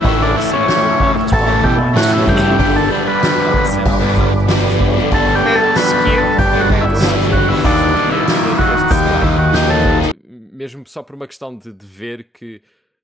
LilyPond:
<<
  \new Staff \with { instrumentName = "Tonewheel organ" } { \time 4/4 \key g \lydian \tempo 4 = 95 << { <a'' e'''>1 | d'''1 | cis'''1 | dis'''1 | } \\ { <e'' cis'''>1 | <d'' b''>1~ | <d'' b''>1 | r1 | } >> }
  \new Staff \with { instrumentName = "Transistor combo organ" } { \time 4/4 \key g \lydian e'16 d'8 cis'4 r16 a'8 g'8 fis'16 e'16 g'8~ | g'16 a'8 b'4 r2 r16 | \tuplet 3/2 { a'8 g'8 a'8 b'4 a'8 g'8 fis'8 e'8~ } e'16 r16 fis'16 e'16 | d'8. e'8. fis'8 g'8 e'16 fis'16 g'16 a'8 r16 | }
  \new Staff \with { instrumentName = "Overdriven electric guitar" } { \time 4/4 \key g \lydian <a, e a cis' e'>8 <e a cis' e'>16 <a cis' e'>16 <a, e a cis' e'>8 <e a cis' e'>8. <a cis' e'>16 <e a cis' e'>8 <a, e a cis' e'>8. <a cis' e'>16 | <g, d g b d'>8 <d g b d'>16 <g b d'>16 <g, d g b d'>8 <d g b d'>8. <g b d'>16 <d g b d'>8 <g, d g b d'>8. <g b d'>16 | <g, d g b d'>8 <d g b d'>16 <g b d'>16 <g, d g b d'>8 <d g b d'>8. <g b d'>16 <d g b d'>8 <g, d g b d'>8. <g b d'>16 | <dis g ais dis'>8 <dis g ais dis'>16 <g ais dis'>16 <dis g ais dis'>8 <dis g ais dis'>8. <g ais dis'>16 <dis g ais dis'>8 <dis g ais dis'>8. <g ais dis'>16 | }
  \new Staff \with { instrumentName = "Picked electric bass" } { \clef bass \time 4/4 \key g \lydian a,,8 r4. a,,8 b,8 a,8 g,8 | g,,8 r4. g,,2 | g,,8 r4. g,,2 | dis,8 r4. dis,2 | }
  \new DrumStaff \with { instrumentName = "Drums" } \drummode { \time 4/4 <hho bd>4 <hho sn>8 bd8 <hho bd>8 bd8 <hho sn>8 bd8 | <hho bd>4 <hho sn>8 bd8 <hho bd>8 bd8 <hho sn>8 bd8 | <hho bd>4 <hho sn>8 bd8 <hho bd>8 bd8 <hho sn>8 bd8 | <hho bd>4 <hho sn>8 bd8 <hho bd>8 bd8 <hho sn>8 bd16 sn16 | }
>>